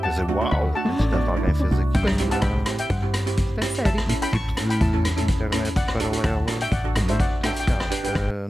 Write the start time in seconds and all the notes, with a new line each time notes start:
0.03 D2 F#5 A5
0.28 A3 D4 F#4
0.41 A3 D4 F#4
0.51 D2 F#5 B5
0.75 A3 D4 F#4 F#5 A5
0.99 A1 A4 D5
1.06 D5
1.13 A3 D4 F#4 D5
1.21 D5
1.29 D5
1.36 A3 D4 E4 D5
1.43 D2 D5
1.51 D5
1.59 D5
1.71 C2 A3 D4 F#4
1.94 C2 E5 G5, kick, closed hi-hat
2.07 cross-stick
2.18 C4 E4 G4, closed hi-hat
2.31 C4 E4 G4 F#5 A5, closed hi-hat
2.42 C2 G5 B5, kick, cross-stick, closed hi-hat
2.66 C4 E4 G4, cross-stick, closed hi-hat
2.78 E5 G5, closed hi-hat
2.90 G2 C5 F#5, kick, closed hi-hat
3.02 C4 E4 G4
3.14 cross-stick, closed hi-hat
3.26 C4 E4 G4, closed hi-hat
3.37 kick, closed hi-hat
3.62 C4 E4 G4, cross-stick, closed hi-hat
3.74 closed hi-hat
3.85 A1 E5 A5, kick, closed hi-hat
3.98 cross-stick
4.09 C#4 E4 A4, closed hi-hat
4.22 C#4 E4 A4 G5 B5, closed hi-hat
4.33 A1 A5 C#6, kick, cross-stick, closed hi-hat
4.57 C#4 E4 A4, cross-stick, closed hi-hat
4.69 G5 B5, closed hi-hat
4.81 E2 E5 A5, kick, closed hi-hat
4.93 C#4 E4 A4
5.05 cross-stick, closed hi-hat
5.17 C#4 E4 A4, closed hi-hat
5.28 kick, closed hi-hat
5.52 C#4 E4 A4, cross-stick, closed hi-hat
5.65 closed hi-hat
5.76 D2 D5 F#5, kick, closed hi-hat
5.88 cross-stick
5.99 D4 F#4 A4, closed hi-hat
6.12 D4 F#4 A4, closed hi-hat
6.24 D2 F#5 A5, kick, cross-stick, closed hi-hat
6.47 D4 F#4 A4, cross-stick, closed hi-hat
6.61 E5 G5, closed hi-hat
6.71 A1 D5 F#5, kick, closed hi-hat
6.84 D4 F#4 A4
6.96 cross-stick, closed hi-hat
7.08 D4 F#4 A4 C5 E5, closed hi-hat
7.20 D5 F#5, kick, closed hi-hat
7.43 D4 F#4 A4 E5 G5, cross-stick, closed hi-hat
7.53 G5, closed hi-hat
7.60 G5
7.67 G1 G5, kick, closed hi-hat
7.75 G5
7.80 G5, cross-stick
7.89 D4 G4 B4 G5, closed hi-hat
7.98 G5
8.03 D4 G4 B4 G5, closed hi-hat
8.13 G1 G5, kick, cross-stick, closed hi-hat
8.20 G5